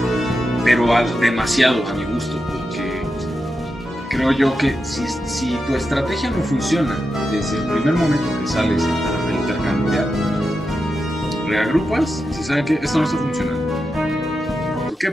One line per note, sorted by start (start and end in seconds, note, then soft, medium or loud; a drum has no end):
0.00 0.21 B1 loud
0.00 0.26 D#3 loud
0.00 0.81 A3 loud
0.00 0.13 A3 medium
0.00 0.26 D#4 loud
0.00 0.13 D#4 medium
0.00 0.53 F#4 loud
0.00 0.58 A4 loud
0.00 0.13 A4 medium
0.00 0.59 A5 loud
0.00 snare medium
0.16 snare medium
0.29 0.75 B1 loud
0.29 0.80 F3 medium
0.29 0.42 F4 loud
0.29 concert bass drum medium
0.29 snare medium
0.56 0.67 A3 medium
0.56 0.86 D#4 loud
0.56 0.68 D#4 medium
0.56 0.69 G#4 loud
0.56 0.67 A4 medium
0.56 0.70 B4 loud
0.56 0.87 B5 loud
0.56 snare medium
0.71 snare medium
0.84 1.30 A#1 loud
0.84 1.39 F#3 loud
0.84 1.35 A#3 medium
0.84 1.39 F#4 loud
0.84 0.96 A#4 loud
0.84 1.10 D#5 loud
0.84 1.12 D#6 loud
0.84 concert bass drum medium
1.11 1.22 A#3 medium
1.11 1.22 D#4 medium
1.11 1.22 F#4 medium
1.11 1.23 A#4 loud
1.11 1.24 C#5 loud
1.11 1.38 C#6 loud
1.11 snare medium
1.38 1.85 A#1 medium
1.38 1.93 G#3 medium
1.38 1.90 A#3 medium
1.38 1.96 F4 medium
1.38 1.50 A#4 loud
1.38 1.52 D5 loud
1.38 1.65 D6 loud
1.38 concert bass drum medium
1.38 snare medium
1.65 1.77 A#3 medium
1.65 1.77 F4 medium
1.65 1.77 G#4 medium
1.65 1.91 D5 medium
1.65 1.79 F5 loud
1.65 1.73 F6 medium
1.65 snare medium
1.93 2.40 D#2 medium
1.93 2.40 F#3 medium
1.93 2.40 A#3 medium
1.93 3.86 F#4 medium
1.93 3.54 A#4 loud
1.93 3.54 D#5 loud
1.93 3.54 D#6 loud
1.93 concert bass drum medium
1.93 snare medium
1.93 crash soft
2.21 2.31 A#3 medium
2.21 2.31 D#4 medium
2.21 2.32 F#4 medium
2.21 snare medium
2.35 snare medium
2.48 2.94 A#1 medium
2.48 2.74 A#3 medium
2.48 concert bass drum medium
2.48 snare medium
2.75 3.27 G#3 medium
2.75 2.86 A#3 medium
2.75 2.86 D#4 medium
2.75 2.86 F#4 medium
2.75 snare medium
2.89 snare medium
3.03 3.49 D#2 medium
3.03 concert bass drum medium
3.03 snare medium
3.31 3.41 A#3 medium
3.31 3.69 A#3 medium
3.31 3.41 D#4 medium
3.31 3.41 F#4 medium
3.57 3.99 A#1 medium
3.57 3.83 A#4 loud
3.57 3.83 A#5 medium
3.57 concert bass drum medium
3.57 snare medium
3.85 3.95 A#3 medium
3.85 3.98 C#4 medium
3.85 3.95 D#4 medium
3.85 3.95 F#4 medium
3.85 4.11 B4 loud
3.85 4.11 B5 medium
4.12 4.58 D2 medium
4.12 4.63 D4 medium
4.12 6.27 A#4 medium
4.12 4.38 A#4 loud
4.12 6.27 F5 medium
4.12 4.38 A#5 medium
4.12 concert bass drum medium
4.12 snare medium
4.12 crash medium
4.40 4.50 F3 medium
4.40 4.50 A#3 medium
4.40 4.50 F4 medium
4.40 4.91 G#4 loud
4.40 4.91 G#5 medium
4.40 snare medium
4.53 snare medium
4.67 5.13 D2 medium
4.67 4.79 F4 medium
4.67 concert bass drum medium
4.67 snare medium
4.94 5.05 F3 medium
4.94 5.05 A#3 medium
4.94 5.22 D#4 medium
4.94 5.04 F4 medium
4.94 5.49 A#4 loud
4.94 5.45 A#5 medium
4.94 snare medium
5.08 snare medium
5.20 5.68 D2 medium
5.20 5.48 D4 medium
5.20 concert bass drum medium
5.48 5.59 F3 medium
5.48 5.59 A#3 medium
5.48 5.59 F4 medium
5.48 5.78 F#4 medium
5.48 5.75 D5 loud
5.48 5.75 D6 loud
5.48 snare medium
5.76 6.22 D2 loud
5.76 6.29 F4 medium
5.76 6.04 A#4 loud
5.76 5.83 A#5 medium
5.76 concert bass drum medium
5.76 snare medium
6.04 6.14 F3 medium
6.04 6.14 A#3 medium
6.04 6.14 F4 medium
6.04 6.16 B4 loud
6.04 6.30 B5 loud
6.04 snare medium
6.30 6.77 C#2 medium
6.30 6.81 C#4 loud
6.30 7.37 G4 medium
6.30 6.43 C#5 loud
6.30 8.46 D#5 medium
6.30 6.38 C#6 loud
6.30 concert bass drum medium
6.30 snare medium
6.30 crash soft
6.58 6.69 D#3 medium
6.58 6.69 G3 loud
6.58 6.68 A#3 medium
6.58 6.68 D#4 medium
6.58 6.68 G4 medium
6.58 6.70 D#5 loud
6.58 6.65 D#6 loud
6.58 snare medium
6.73 snare medium
6.85 7.31 C#2 loud
6.85 7.42 A#3 medium
6.85 6.98 D#5 loud
6.85 6.92 D#6 loud
6.85 concert bass drum medium
6.85 snare medium
7.13 7.23 D#3 loud
7.13 7.23 G3 loud
7.13 7.23 A#3 medium
7.13 7.23 D#4 medium
7.13 7.23 G4 medium
7.13 7.38 E5 loud
7.13 7.19 E6 loud
7.13 snare medium
7.27 snare medium
7.40 7.86 B1 loud
7.40 7.95 B3 loud
7.40 9.55 G#4 loud
7.40 7.95 D#5 loud
7.40 7.91 D#6 loud
7.40 concert bass drum medium
7.67 7.78 D#3 loud
7.67 7.77 G#3 medium
7.67 7.77 G#3 loud
7.67 7.77 D#4 medium
7.67 7.77 G#4 medium
7.67 snare medium
7.95 8.40 B1 loud
7.95 8.46 D#4 loud
7.95 8.20 B4 loud
7.95 8.02 B5 loud
7.95 concert bass drum medium
7.95 snare medium
8.22 8.32 D#3 loud
8.22 8.32 G#3 medium
8.22 8.32 G#3 loud
8.22 8.32 D#4 medium
8.22 8.32 G#4 medium
8.22 8.34 C#5 loud
8.22 8.29 C#6 loud
8.22 snare medium
8.48 8.95 E2 loud
8.48 9.54 E3 loud
8.48 9.54 G#3 loud
8.48 9.00 E4 loud
8.48 8.62 B4 loud
8.48 10.64 E5 loud
8.48 8.75 B5 loud
8.48 concert bass drum medium
8.48 snare medium
8.48 crash soft
8.77 8.87 G#3 loud
8.77 8.87 E4 medium
8.77 8.87 G#4 medium
8.77 9.27 A#4 loud
8.77 9.28 A#5 loud
8.77 snare medium
8.91 snare medium
9.04 9.50 B1 loud
9.04 9.17 G#4 loud
9.04 concert bass drum medium
9.04 snare medium
9.31 9.41 G#3 loud
9.31 9.41 E4 loud
9.31 9.57 F#4 loud
9.31 9.41 G#4 loud
9.31 9.58 B4 loud
9.31 9.38 B5 loud
9.31 snare medium
9.45 snare medium
9.58 10.00 C#2 loud
9.58 10.10 E3 loud
9.58 10.10 G#3 loud
9.58 10.36 E4 loud
9.58 11.60 G#4 loud
9.58 9.71 C#5 loud
9.58 9.84 C#6 loud
9.58 concert bass drum loud
9.86 9.96 G#3 medium
9.86 9.96 E4 medium
9.86 9.96 G#4 loud
9.86 9.98 F#5 loud
9.86 9.92 F#6 loud
9.86 snare medium
10.13 10.59 G#1 loud
10.13 10.64 E3 medium
10.13 10.64 G#3 loud
10.13 10.25 E5 loud
10.13 10.41 E6 loud
10.13 concert bass drum medium
10.13 snare medium
10.40 10.50 G#3 medium
10.40 10.50 E4 medium
10.40 10.50 G#4 medium
10.40 10.53 C#5 loud
10.40 10.67 C#6 loud
10.40 snare medium
10.67 11.13 D#2 loud
10.67 11.75 D#3 medium
10.67 11.73 G#3 medium
10.67 12.54 D#4 loud
10.67 12.27 A#4 loud
10.67 12.28 D#5 medium
10.67 12.27 A#5 loud
10.67 concert bass drum medium
10.67 snare medium
10.67 crash soft
10.95 11.05 G#3 medium
10.95 11.05 D#4 medium
10.95 11.05 G#4 medium
10.95 snare medium
11.09 snare medium
11.22 11.68 A#1 medium
11.22 concert bass drum medium
11.22 snare medium
11.49 11.60 G#3 medium
11.49 11.60 D#4 medium
11.49 11.59 G#4 medium
11.49 snare medium
11.63 snare medium
11.76 12.22 D#2 medium
11.76 12.27 D#3 medium
11.76 12.29 G3 medium
11.76 12.27 G4 medium
11.76 concert bass drum medium
11.76 snare medium
12.04 12.14 A#3 medium
12.04 12.14 D#4 medium
12.04 12.14 G4 medium
12.30 12.76 A#1 medium
12.30 12.56 G3 medium
12.30 12.43 G4 medium
12.30 12.56 G5 medium
12.30 concert bass drum medium
12.30 snare medium
12.57 12.85 A#3 medium
12.57 12.68 A#3 medium
12.57 12.68 D#4 medium
12.57 12.68 G4 medium
12.57 12.71 A#4 medium
12.57 12.84 A#4 medium
12.57 12.64 A#5 medium
12.84 13.31 G#1 medium
12.84 13.63 B3 loud
12.84 13.63 B4 medium
12.84 13.64 B4 medium
12.84 13.63 B5 medium
12.84 concert bass drum medium
12.84 snare medium
12.84 crash medium
12.99 snare medium
13.13 13.23 G#4 medium
13.13 13.23 B4 medium
13.13 snare medium
13.40 13.85 D#2 medium
13.40 13.96 G#3 medium
13.40 concert bass drum medium
13.40 snare medium
13.54 snare medium
13.66 13.80 C#4 loud
13.66 13.77 G#4 medium
13.66 13.77 B4 medium
13.66 13.93 C#5 medium
13.66 13.80 C#5 medium
13.66 13.73 C#6 medium
13.66 snare medium
13.93 14.40 B1 medium
13.93 14.90 D#3 loud
13.93 14.73 D#4 loud
13.93 14.76 D#5 loud
13.93 14.72 D#5 loud
13.93 14.72 D#6 loud
13.93 concert bass drum medium
13.93 snare medium
14.22 14.32 G#4 medium
14.22 14.32 B4 medium
14.22 snare medium
14.49 14.90 B1 medium
14.49 concert bass drum medium
14.49 snare medium
14.75 14.90 B3 loud
14.75 14.86 G#4 medium
14.75 14.88 B4 medium
14.75 14.86 B4 medium
14.75 14.90 B4 medium
14.75 14.82 B5 medium
14.75 snare medium